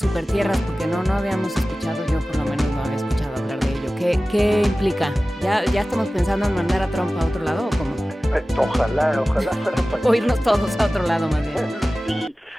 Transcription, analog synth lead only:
\new Staff \with { instrumentName = "Analog synth lead" } { \time 4/4 \key a \minor \tempo 4 = 117 g'8 a'4 c''8 c''4. d''8 | c''4 a'2~ a'8 r8 | fis'8 g'4 b'8 b'4. c''8 | b'4 g'2~ g'8 r8 |
a'8 b'4 c''8 c''4. d''8 | c''8 d''4 e''8 e''4. fis''8 | }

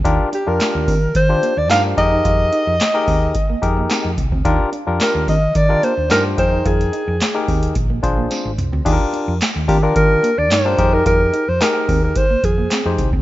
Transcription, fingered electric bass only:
\new Staff \with { instrumentName = "Fingered electric bass" } { \clef bass \time 4/4 \key ees \major \tempo 4 = 109 ees,16 r8 f,16 r16 ees,16 ees8 ees8 r16 ees,16 g,8 f,8 | f,8 r16 f,16 r8 ees,8 r8 f,8 r16 f,16 c,16 d,16 | ees,16 r8 f,16 r16 ees,16 ees8 ees8 r16 ees,16 g,8 f,8 | f,8 r16 f,16 r8 ees,8 bes,,8 bes,,8 r16 aes,,16 c,16 d,16 |
ees,16 r8 f,16 r16 ees,16 ees8 ees8 r16 ees,16 g,8 f,8 | f,8 r16 f,16 r8 ees,8 r8 f,8 r16 f,16 c,16 d,16 | }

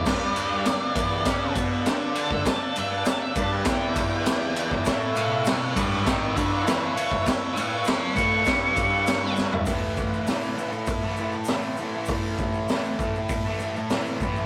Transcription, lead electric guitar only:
\new Staff \with { instrumentName = "Lead electric guitar" } { \time 4/4 \key a \mixolydian \tempo 4 = 100 d''2~ d''8 r4 a''16 e''16 | a''16 a''16 e''16 a''16 a''16 e''16 a''8 g''2 | r8 <e'' g''>8 <e'' g''>8 <cis'' e''>8 <cis'' e''>8 <a' c''>8 <a' c''>8 cis''8 | r8 <cis'' a''>8 <a'' c'''>8 cis'''2 r8 |
r1 | r1 | }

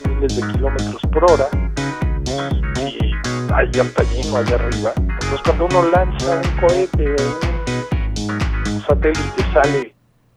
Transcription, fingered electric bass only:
\new Staff \with { instrumentName = "Fingered electric bass" } { \clef bass \time 4/4 \key gis \dorian \tempo 4 = 122 gis,,8 gis,8 gis,,8 gis,8 fis,8 fis,,8 fis,8 cis8 | cis,8 cis8 cis,8 cis8 b,,8 b,8 b,,8 b,8 | gis,,8 gis,8 gis,,8 gis,8 fis,8 fis,,8 fis,8 cis8 | cis,8 cis8 cis,8 cis8 b,,8 b,8 b,,8 b,8 |
gis,,8 gis,8 gis,,8 gis,8 fis,8 fis,,8 fis,8 cis8 | }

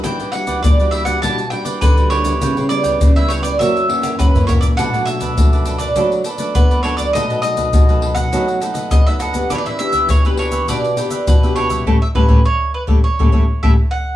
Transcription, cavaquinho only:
\new Staff \with { instrumentName = "Cavaquinho" } { \time 4/4 \key b \minor \tempo 4 = 102 <e' g' b' d''>16 <g' b' d''>16 r16 <g' b' d''>8 <g' b' d''>16 <e' g' b' d''>16 <g' b' d''>16 <e' g' b' d''>16 r16 <e' g' b' d''>16 <g' b' d''>8 <g' b' d''>16 <e' g' b' d''>16 <g' b' d''>16 | <e' b' cis'' g''>16 <b' cis'' g''>16 r16 <b' cis'' g''>8 <b' cis'' g''>16 <e' b' cis'' g''>16 <b' cis'' g''>16 <fis' ais' cis'' e''>16 r16 <fis' ais' cis'' e''>16 <ais' cis'' e''>8 <ais' cis'' e''>16 <fis' ais' cis'' e''>16 <ais' cis'' e''>16 | <d' a' b' d''>16 <a' b' d''>16 r16 <a' b' d''>8 <a' b' d''>16 <d' a' b' d''>16 <a' b' d''>16 <d' a' b' d''>16 r16 <d' a' b' d''>16 <a' b' d''>8 <a' b' d''>16 <d' a' b' d''>16 <a' b' d''>16 | <dis' a' b' dis''>16 <a' b' dis''>16 r16 <a' b' dis''>8 <a' b' dis''>16 <dis' a' b' dis''>16 <a' b' dis''>16 <dis' a' b' dis''>16 r16 <dis' a' b' dis''>16 <a' b' dis''>8 <a' b' dis''>16 <dis' a' b' dis''>16 <a' b' dis''>16 |
<d' g' b' e''>16 <g' b' e''>16 r16 <g' b' e''>8 <g' b' e''>16 <d' g' b' e''>16 <g' b' e''>16 <d' g' b' e''>16 r16 <d' g' b' e''>16 <g' b' e''>8 <g' b' e''>16 <d' g' b' e''>16 <g' b' e''>16 | <g' a' cis''>16 r16 <g' a' cis''>16 <g' a' cis''>16 r8. <g' a' cis''>16 r16 <g' a' cis''>16 <g' a' cis''>16 r16 <g' a' cis''>16 r8. | }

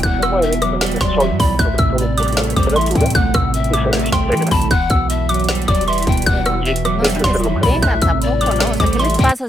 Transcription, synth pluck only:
\new Staff \with { instrumentName = "Synth pluck" } { \time 4/4 \key e \minor \tempo 4 = 154 fis'''8 e'''4 d'''8 r8 c'''4 b''8 | fis'''8 e'''4 d'''8 r8 d'''8 c'''8 r8 | fis'''8 e'''4 d'''8 r8 c'''4 b''8 | fis'''8 e'''4 d'''8 r8 d'''8 c'''8 r8 |
fis'''8 e'''4 d'''8 r8 c'''4 b''8 | fis'''8 e'''4 d'''8 r8 d'''8 c'''8 r8 | }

